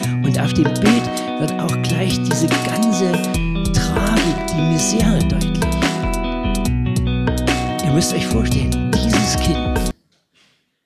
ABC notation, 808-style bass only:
X:1
M:4/4
L:1/16
Q:1/4=145
K:Bphr
V:1 name="808-style bass" clef=bass
z16 | z16 | E,,,3 ^D,,,2 E,, E,,,8- E,,,2 | E,,,2 B,,, E,,,3 B,,,2 z2 E,,,4 E,,,2 |
B,,,2 B,, B,,,3 B,,,4 ^D, B,,, z4 | B,,,2 B,,, B,,,2 ^D, B,,,2 B,, B,,, B,,,3 B,,, E,,,2 |]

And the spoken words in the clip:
Und auf dem Bild wird auch gleich diese ganze Tragik, die Misere deutlich. Ihr müsst euch vorstellen, dieses Kind,